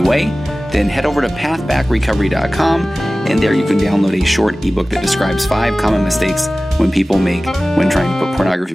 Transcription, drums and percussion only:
0.05 hi-hat pedal, ride
0.45 ride
0.73 kick, ride
1.29 ride
1.70 hi-hat pedal, ride
1.99 snare
2.13 ride
2.54 hi-hat pedal, ride
2.96 ride
3.25 snare
3.37 ride
3.52 snare
3.66 snare
3.79 hi-hat pedal, ride
4.07 ride
4.21 ride
4.62 ride
4.91 snare
5.04 snare, hi-hat pedal, ride
5.32 kick, ride
5.45 ride
5.87 ride
6.15 snare
6.28 hi-hat pedal, ride
6.57 ride
6.71 hi-hat pedal, ride
6.99 ride
7.12 ride
7.54 hi-hat pedal, ride
7.82 ride
7.96 ride
8.37 ride

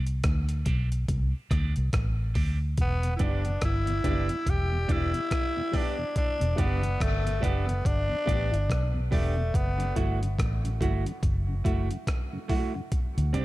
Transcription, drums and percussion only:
0.07 closed hi-hat
0.24 kick, cross-stick, closed hi-hat
0.49 closed hi-hat
0.66 kick, closed hi-hat
0.92 closed hi-hat
1.09 kick, closed hi-hat
1.51 kick, cross-stick, closed hi-hat
1.76 closed hi-hat
1.93 kick, cross-stick, closed hi-hat
2.35 kick, open hi-hat
2.77 kick, closed hi-hat
3.03 closed hi-hat
3.19 kick, closed hi-hat
3.45 closed hi-hat
3.61 kick, cross-stick, closed hi-hat
3.87 closed hi-hat
4.04 kick, closed hi-hat
4.29 closed hi-hat
4.46 kick, closed hi-hat
4.89 kick, closed hi-hat
5.14 closed hi-hat
5.31 kick, cross-stick, closed hi-hat
5.73 kick, open hi-hat
6.16 kick, closed hi-hat
6.41 closed hi-hat
6.58 kick, closed hi-hat
6.83 closed hi-hat
7.00 kick, cross-stick, closed hi-hat
7.27 closed hi-hat
7.43 kick, closed hi-hat
7.69 closed hi-hat
7.85 kick, closed hi-hat
8.28 kick, closed hi-hat
8.54 closed hi-hat
8.70 kick, cross-stick, closed hi-hat
9.12 kick, open hi-hat
9.54 kick, closed hi-hat
9.80 closed hi-hat
9.96 kick, closed hi-hat
10.23 closed hi-hat
10.39 kick, cross-stick, closed hi-hat
10.65 closed hi-hat
10.81 kick, closed hi-hat
11.06 closed hi-hat
11.23 kick, closed hi-hat
11.65 kick, closed hi-hat
11.91 closed hi-hat
12.07 kick, cross-stick, closed hi-hat
12.49 kick, open hi-hat
12.92 kick, closed hi-hat
13.18 closed hi-hat
13.34 kick, closed hi-hat

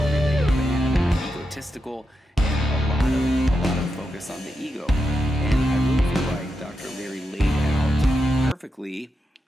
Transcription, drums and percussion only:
0.49 kick, open hi-hat
0.96 kick
1.12 kick, crash
2.37 kick, crash
3.01 kick, open hi-hat
3.48 kick
3.63 snare, open hi-hat
3.80 snare
4.26 open hi-hat
4.89 kick, open hi-hat
5.51 kick, open hi-hat
5.99 kick
6.14 snare, open hi-hat
6.78 open hi-hat
7.41 kick, open hi-hat
8.04 kick, open hi-hat

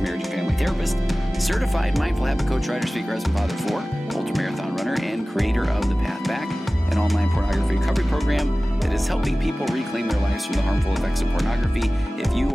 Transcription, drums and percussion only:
0.06 closed hi-hat, darbuka tek
0.24 closed hi-hat, darbuka tek
0.49 kick, darbuka tek
0.67 snare, closed hi-hat, darbuka tek
0.91 darbuka tek
1.09 snare, closed hi-hat, darbuka tek
1.34 closed hi-hat, darbuka tek
1.53 closed hi-hat, darbuka tek
1.77 darbuka tek
1.96 kick, closed hi-hat, darbuka tek
2.20 darbuka tek
2.39 closed hi-hat, darbuka tek, darbuka dum
2.63 darbuka tek
2.82 snare, closed hi-hat, darbuka tek
3.07 darbuka tek
3.25 snare, closed hi-hat, darbuka tek
3.37 snare, closed hi-hat
3.49 snare, closed hi-hat, darbuka tek
3.58 snare, closed hi-hat
3.67 snare, closed hi-hat, darbuka tek
3.91 darbuka tek, darbuka dum
4.10 closed hi-hat, darbuka tek
4.34 snare, closed hi-hat, darbuka tek, darbuka dum
4.54 darbuka tek
4.77 closed hi-hat, darbuka tek
4.96 snare, closed hi-hat, darbuka tek
5.19 darbuka tek
5.38 kick, closed hi-hat, darbuka tek
5.64 snare, darbuka tek
5.82 closed hi-hat, darbuka tek
6.08 snare, darbuka tek
6.25 snare, closed hi-hat, darbuka tek
6.49 snare, darbuka tek
6.67 kick, closed hi-hat, darbuka tek
6.92 closed hi-hat, darbuka tek
7.10 closed hi-hat, darbuka tek
7.35 kick, darbuka tek
7.53 snare, closed hi-hat, darbuka tek
7.77 darbuka tek
7.96 snare, closed hi-hat, darbuka tek
8.20 closed hi-hat, darbuka tek
8.38 closed hi-hat, darbuka tek
8.63 darbuka tek
8.82 kick, closed hi-hat, darbuka tek
9.05 darbuka tek
9.23 closed hi-hat, darbuka tek, darbuka dum
9.49 darbuka tek
9.67 snare, closed hi-hat, darbuka tek
9.91 darbuka tek
10.10 snare, closed hi-hat, darbuka tek
10.34 darbuka tek
10.52 closed hi-hat, darbuka tek
10.77 kick, darbuka tek
10.96 snare, closed hi-hat, darbuka tek
11.20 darbuka tek
11.38 snare, closed hi-hat, darbuka tek
11.63 kick, darbuka tek
11.82 closed hi-hat, darbuka tek
12.07 darbuka tek
12.24 kick, closed hi-hat, darbuka tek
12.50 snare, darbuka tek

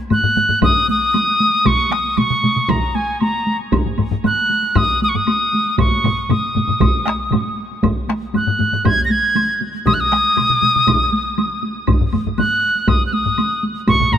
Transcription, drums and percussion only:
0.10 taiko low-mid, taiko high, high woodblock
0.24 taiko low-mid, taiko high
0.37 taiko low-mid, taiko high
0.49 taiko low-mid, taiko high
0.62 taiko, taiko low-mid, taiko high, high woodblock
0.76 taiko high
0.88 taiko high
1.02 taiko high
1.14 taiko high, high woodblock
1.27 taiko high
1.40 taiko high
1.53 taiko high
1.65 taiko, taiko mid, taiko high, high woodblock
1.91 taiko rim, taiko high, high woodblock
2.05 taiko high
2.17 taiko mid, taiko high, high woodblock
2.30 taiko mid, taiko high
2.44 taiko mid, taiko high
2.56 taiko mid, taiko high
2.69 taiko, taiko mid, taiko high, high woodblock
2.95 taiko high
3.08 taiko high
3.20 taiko high, high woodblock
3.47 taiko high
3.59 taiko high
3.72 taiko, taiko low-mid, taiko high, high woodblock
3.86 taiko low-mid
3.98 taiko low-mid, taiko high, high woodblock
4.11 taiko low-mid, taiko high
4.24 taiko low-mid, taiko high, high woodblock
4.37 taiko high
4.50 taiko high
4.62 taiko high
4.75 taiko, taiko low-mid, taiko high, high woodblock
4.89 taiko high
5.02 taiko high
5.15 taiko low-mid, taiko high
5.27 taiko high, high woodblock
5.40 taiko high
5.53 taiko high
5.66 taiko high
5.78 taiko, taiko low-mid, taiko mid, taiko high, high woodblock
5.91 taiko high
6.04 taiko low-mid, taiko mid, taiko high, high woodblock
6.18 taiko high
6.29 taiko low-mid, taiko mid, taiko high, high woodblock
6.43 taiko high
6.55 taiko low-mid, taiko mid, taiko high
6.68 taiko low-mid, taiko mid, taiko high
6.80 taiko, taiko low-mid, taiko mid, taiko high, high woodblock
6.95 taiko high
7.06 taiko rim, taiko high
7.08 taiko rim
7.20 taiko high
7.31 taiko low-mid, taiko mid, taiko high, high woodblock
7.46 taiko high
7.71 taiko high
7.83 taiko, taiko low-mid, taiko high, high woodblock
8.08 taiko rim, taiko high, high woodblock
8.21 taiko high
8.34 taiko low-mid, taiko high, high woodblock
8.46 taiko low-mid, taiko high
8.59 taiko low-mid, taiko high
8.72 taiko low-mid, taiko high
8.85 taiko, taiko low-mid, taiko high, high woodblock
8.98 taiko high
9.10 taiko high
9.23 taiko high
9.36 taiko high, high woodblock
9.49 taiko high
9.62 taiko high
9.74 taiko high
9.86 taiko, taiko mid, taiko high, high woodblock
10.12 taiko rim, taiko high, high woodblock
10.25 taiko high
10.37 taiko mid, taiko high, high woodblock
10.50 taiko mid
10.62 taiko mid, taiko high
10.75 taiko mid, taiko high
10.87 taiko, taiko mid, taiko high, high woodblock
11.00 taiko high
11.13 taiko high
11.26 taiko high
11.38 taiko high, high woodblock
11.51 taiko high
11.63 taiko high
11.75 taiko high
11.87 taiko, taiko low-mid, taiko high, high woodblock
12.01 taiko low-mid
12.13 taiko low-mid, taiko high, high woodblock
12.25 taiko low-mid, taiko high
12.38 taiko low-mid, taiko high, high woodblock
12.50 taiko high
12.75 taiko high
12.88 taiko, taiko low-mid, taiko high, high woodblock
13.13 taiko high
13.26 taiko low-mid
13.38 taiko high, high woodblock
13.51 taiko high
13.63 taiko high
13.76 taiko high
13.87 taiko, taiko low-mid, taiko mid, taiko high, high woodblock
14.00 taiko low-mid, taiko mid, taiko high
14.12 taiko low-mid, taiko mid, taiko high, high woodblock

